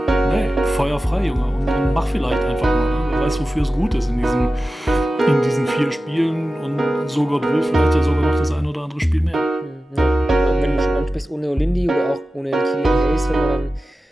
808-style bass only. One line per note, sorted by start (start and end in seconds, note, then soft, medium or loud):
0.08 1.00 F#1 loud
1.04 1.30 G#1 medium
1.36 1.76 F#1 loud
1.85 2.33 G#1 medium
2.32 2.58 F#1 medium
2.64 3.55 F#1 loud
3.60 3.85 F1 loud
3.91 4.31 F#1 loud
4.40 4.66 F1 medium
4.87 5.01 F#1 medium
7.74 8.66 D#2 loud
9.02 9.28 D#2 loud
9.98 10.24 C#2 medium
10.29 11.21 F#1 loud
11.57 11.83 F#1 loud
12.85 13.77 F#1 loud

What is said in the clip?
nee, Feuer frei, Junge. Und, und mach vielleicht einfach mal. Ne? Wer weiß, wofür es gut ist in diesen in diesen vier Spielen und so Gott will, vielleicht ja sogar noch das ein oder andere Spiel mehr. Hm, ja, wenn du schon ansprichst, ohne Olindi oder auch ohne den Killian Hayes, wenn wir dann